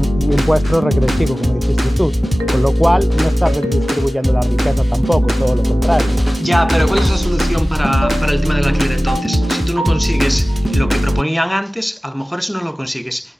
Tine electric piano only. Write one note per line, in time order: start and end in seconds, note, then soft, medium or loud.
0.00 0.02 G3 medium
0.00 0.88 G3 medium
0.00 0.03 A#3 medium
0.00 0.89 A#3 medium
0.00 0.04 F4 medium
0.00 0.89 F4 medium
0.00 1.28 A4 loud
0.04 0.90 G4 medium
0.90 1.15 G3 medium
0.90 1.15 A#3 medium
0.90 1.16 F4 medium
0.90 1.16 G4 medium
1.17 1.41 A#3 medium
1.17 1.42 C#4 medium
1.17 1.42 G#4 medium
1.17 1.42 A#4 loud
1.42 2.38 A#3 medium
1.42 2.38 C#4 medium
1.42 2.38 G#4 medium
1.42 2.39 C5 loud
2.39 2.81 A#3 medium
2.39 2.82 C#4 medium
2.39 2.82 G#4 medium
2.39 2.83 C5 medium
2.83 3.69 A#3 medium
2.83 3.69 C#4 medium
2.83 3.70 G#4 medium
2.83 3.70 A#4 medium
3.71 4.06 A#3 medium
3.71 4.06 C#4 medium
3.71 4.06 G#4 medium
3.71 4.06 A#4 medium
4.23 5.18 A3 medium
4.23 5.19 C4 medium
4.23 5.19 G4 medium
4.23 5.20 B4 loud
5.20 5.62 A3 medium
5.20 5.63 C4 medium
5.20 5.63 G4 medium
5.20 5.63 B4 medium
5.63 6.50 A3 medium
5.63 6.50 C4 medium
5.63 6.51 G4 medium
5.63 6.51 A4 medium
6.52 6.77 A3 medium
6.52 6.77 C4 medium
6.52 6.77 G4 medium
6.52 6.77 A4 medium
6.78 7.03 A3 medium
6.78 7.03 C4 medium
6.78 7.03 G4 medium
6.78 7.03 A4 loud
7.04 7.99 F3 medium
7.04 8.00 D4 medium
7.04 8.00 E4 medium
7.04 8.00 C5 loud
8.00 8.43 F3 medium
8.00 8.43 D4 medium
8.00 8.44 E4 medium
8.00 8.44 C5 medium
8.44 9.30 F3 medium
8.44 9.31 D4 medium
8.44 9.31 E4 medium
8.44 9.32 A4 medium
9.33 9.67 F3 medium
9.33 9.67 D4 medium
9.33 9.67 E4 medium
9.33 9.68 A4 medium
9.84 10.80 G3 medium
9.84 10.80 A#3 medium
9.84 10.80 F4 medium
9.84 10.81 A4 loud
10.81 11.21 G3 medium
10.81 11.21 A#3 medium
10.81 11.21 F4 medium
10.81 11.21 A4 medium